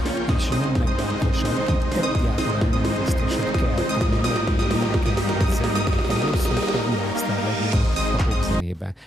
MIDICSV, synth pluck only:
0, 0, Header, 1, 2, 480
1, 0, Start_track
1, 0, Key_signature, -4, "major"
1, 0, Tempo, 465116
1, 297, Time_signature, 4, 2, 24, 8
1, 8878, End_track
2, 0, Start_track
2, 0, Title_t, "Synth pluck"
2, 0, Program_c, 0, 84
2, 0, Note_on_c, 0, 91, 91
2, 269, Note_off_c, 0, 91, 0
2, 298, Note_on_c, 0, 87, 100
2, 509, Note_off_c, 0, 87, 0
2, 538, Note_on_c, 0, 87, 96
2, 698, Note_off_c, 0, 87, 0
2, 898, Note_on_c, 0, 87, 104
2, 1349, Note_off_c, 0, 87, 0
2, 1377, Note_on_c, 0, 87, 89
2, 1709, Note_off_c, 0, 87, 0
2, 1737, Note_on_c, 0, 87, 102
2, 2069, Note_off_c, 0, 87, 0
2, 2097, Note_on_c, 0, 87, 106
2, 2189, Note_off_c, 0, 87, 0
2, 2217, Note_on_c, 0, 87, 99
2, 2429, Note_off_c, 0, 87, 0
2, 2457, Note_on_c, 0, 87, 98
2, 2618, Note_off_c, 0, 87, 0
2, 2817, Note_on_c, 0, 87, 98
2, 3268, Note_off_c, 0, 87, 0
2, 3296, Note_on_c, 0, 87, 90
2, 3628, Note_off_c, 0, 87, 0
2, 3657, Note_on_c, 0, 87, 100
2, 3988, Note_off_c, 0, 87, 0
2, 4017, Note_on_c, 0, 87, 107
2, 4109, Note_off_c, 0, 87, 0
2, 4137, Note_on_c, 0, 87, 102
2, 4349, Note_off_c, 0, 87, 0
2, 4377, Note_on_c, 0, 87, 106
2, 4538, Note_off_c, 0, 87, 0
2, 4737, Note_on_c, 0, 87, 100
2, 5189, Note_off_c, 0, 87, 0
2, 5217, Note_on_c, 0, 87, 90
2, 5549, Note_off_c, 0, 87, 0
2, 5578, Note_on_c, 0, 87, 102
2, 5909, Note_off_c, 0, 87, 0
2, 5937, Note_on_c, 0, 87, 109
2, 6029, Note_off_c, 0, 87, 0
2, 6058, Note_on_c, 0, 87, 99
2, 6269, Note_off_c, 0, 87, 0
2, 6297, Note_on_c, 0, 87, 97
2, 6458, Note_off_c, 0, 87, 0
2, 6658, Note_on_c, 0, 87, 100
2, 7018, Note_off_c, 0, 87, 0
2, 7978, Note_on_c, 0, 87, 100
2, 8189, Note_off_c, 0, 87, 0
2, 8218, Note_on_c, 0, 87, 100
2, 8378, Note_off_c, 0, 87, 0
2, 8578, Note_on_c, 0, 87, 97
2, 8878, Note_off_c, 0, 87, 0
2, 8878, End_track
0, 0, End_of_file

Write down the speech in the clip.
és nem megbántva senkit, egyáltalán nem biztos, hogy kell tudni nagyon jól énekelni vagy zenélni ahhoz, hogy te világsztár legyél a popzenében.